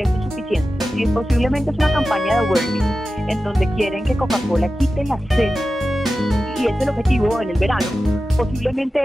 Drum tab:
HH |xxxxxxx|xxxxxxx|xxxxxxx|xxxxxxx|
SD |---o---|-o-o---|---o---|-o-ooo-|
BD |o-o-oo-|o---o--|o-o-oo-|o---o--|

HH |xxxxxxx|
SD |---o---|
BD |o-o-oo-|